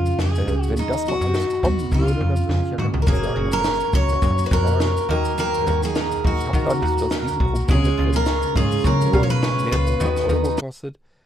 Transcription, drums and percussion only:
0.06 shaker soft
0.19 snare loud
0.19 shaker medium
0.35 shaker soft
0.48 shaker soft
0.63 shaker soft
0.77 shaker medium
0.93 shaker soft
1.06 shaker soft
1.22 shaker soft
1.34 snare medium
1.34 shaker medium
1.50 shaker soft
1.63 kick medium
1.63 shaker soft
1.79 shaker soft
1.92 kick medium
1.92 shaker medium
2.08 shaker soft
2.36 shaker soft
2.50 snare soft
2.78 mid tom medium
2.94 floor tom medium
3.07 kick loud
3.07 shaker medium
3.23 shaker soft
3.52 shaker medium
3.64 snare loud
3.64 shaker medium
3.80 shaker soft
3.93 kick medium
3.93 shaker medium
4.09 shaker medium
4.22 kick medium
4.22 shaker medium
4.38 shaker medium
4.51 kick medium
4.51 shaker soft
4.67 shaker soft
4.80 snare loud
4.80 shaker medium
4.97 shaker soft
5.25 shaker soft
5.38 shaker medium
5.54 shaker soft
5.67 shaker soft
5.83 shaker medium
5.95 snare loud
5.95 shaker medium
6.11 shaker soft
6.25 kick medium
6.40 shaker medium
6.53 kick medium
6.53 shaker medium
6.70 shaker medium
6.98 shaker soft
7.11 snare loud
7.11 shaker medium
7.28 shaker medium
7.40 kick medium
7.55 shaker soft
7.68 kick loud
7.68 shaker medium
7.84 shaker soft
8.13 shaker medium
8.26 snare loud
8.26 shaker medium
8.42 shaker soft
8.56 kick medium
8.56 shaker medium
8.72 shaker medium
8.84 kick medium
8.84 shaker medium
9.01 shaker medium
9.13 kick medium
9.13 shaker soft
9.29 shaker soft
9.43 snare loud
9.43 shaker medium
9.59 shaker medium
9.87 shaker medium
10.00 shaker medium
10.16 snare soft
10.16 shaker medium
10.29 shaker soft
10.45 shaker medium
10.58 snare loud
10.58 shaker medium

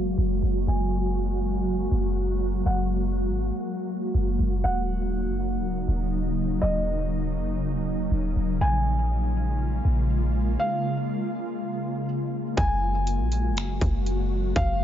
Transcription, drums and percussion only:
12.57 kick loud
12.57 closed hi-hat medium
13.07 closed hi-hat medium
13.32 closed hi-hat medium
13.57 finger snap loud
13.57 closed hi-hat medium
13.81 kick medium
13.81 closed hi-hat medium
14.06 closed hi-hat medium
14.56 kick loud
14.56 closed hi-hat medium

